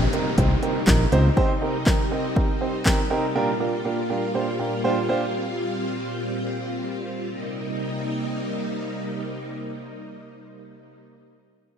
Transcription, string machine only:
Already playing: C3 G3 A#3 D#4
1.37 C4
3.35 A#2 A#3 F4
5.34 C4
7.32 C3 G3 A#3 D#4

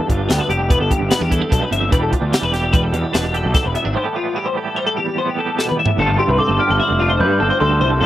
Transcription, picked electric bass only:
0.09 G1
0.29 D2
0.49 F1
0.80 G1
1.01 G1
1.21 E2
1.52 B1
1.71 G1
1.92 E1
2.22 D2
2.42 E1
2.73 E1
2.93 E2
3.14 E1
3.45 B1
3.66 E1
3.85 G#1
5.98 G1
6.28 C2
6.49 G1
6.70 G1
6.90 F1
7.20 G2
7.41 G1
7.61 D2
7.81 C2
8.01 F1

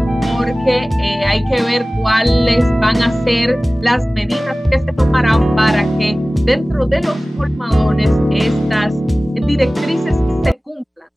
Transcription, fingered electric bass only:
Already playing: A1
1.24 G1
1.93 A1
2.26 A1
3.97 A1
4.65 D#2
4.99 D2
6.70 B1
7.38 D2
7.71 D2
9.43 D2
10.11 A#1
10.44 A1

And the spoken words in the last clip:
porque eh, hay que ver cuáles van a ser las medidas que se tomarán para que dentro de los colmadones estas directrices se cumplan.